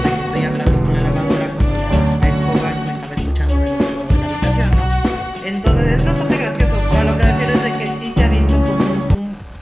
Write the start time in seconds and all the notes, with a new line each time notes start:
Already playing: D3 F#3 A3 B3 F#4 F#5
0.03 snare, tambourine
0.34 D3 F#3 A3 B3, closed hi-hat
0.54 closed hi-hat
0.66 E1 D3 E3 G3 B3, kick, closed hi-hat
0.85 closed hi-hat
0.99 C#4 C#5, closed hi-hat
1.16 closed hi-hat
1.29 snare, tambourine
1.47 closed hi-hat
1.60 G1 D4 D5, kick, closed hi-hat
1.79 closed hi-hat
1.90 D2 D3 F#3 A3 C#4, closed hi-hat
2.10 closed hi-hat
2.22 D3 F#3 A3 C#4 F#4 F#5, kick, closed hi-hat
2.41 closed hi-hat
2.53 snare, tambourine
2.72 closed hi-hat
2.86 closed hi-hat
3.04 closed hi-hat
3.17 C#2, closed hi-hat
3.47 C#4 C#5, closed hi-hat
3.66 closed hi-hat
3.79 snare, tambourine
4.10 E2 D4 D5, kick, closed hi-hat
4.29 closed hi-hat
4.42 B1, closed hi-hat
4.60 closed hi-hat
4.72 F#4 F#5, kick, closed hi-hat
4.91 closed hi-hat
5.03 snare, tambourine
5.36 closed hi-hat
5.54 closed hi-hat
5.65 E1 D3 E3 G3 B3, kick, closed hi-hat
5.98 C#4 C#5, closed hi-hat
6.16 closed hi-hat
6.29 snare, tambourine
6.59 G1 D4 D5, kick, closed hi-hat
6.78 closed hi-hat
6.90 D2 D3 F#3 A3 C#4, closed hi-hat
7.10 closed hi-hat
7.22 D3 F#3 A3 C#4 F#4 F#5, kick, closed hi-hat
7.41 closed hi-hat
7.53 snare, tambourine
7.86 closed hi-hat
8.04 closed hi-hat
8.16 C#2 E3 F#3 A3 C#4, closed hi-hat
8.35 closed hi-hat
8.47 C#4 C#5, closed hi-hat
8.66 closed hi-hat
8.79 snare, tambourine
9.10 E2 D4 D5, kick, closed hi-hat